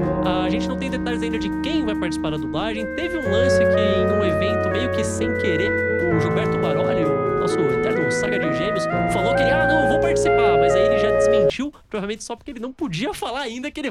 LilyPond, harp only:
<<
  \new Staff \with { instrumentName = "Harp" } { \time 6/8 \key ees \dorian \tempo 4. = 42 r2. | \key fis \dorian fis,16 a16 b16 a16 e'16 fis'16 e'16 a16 e'16 a16 e'16 a16 | a,,16 b16 cis'16 b16 e'16 fis'16 e'16 b16 e'16 b16 e'16 b16 | ais,,16 cis'16 dis'16 cis'16 gis'16 ais'16 gis'16 cis'16 gis'16 cis'16 gis'16 cis'16 | }
  \new Staff \with { instrumentName = "Harp" } { \time 6/8 \key ees \dorian <ees, ges bes c' ees'>2.~ | \key fis \dorian <ees, ges bes c' ees'>2. | r2. | r2. | }
>>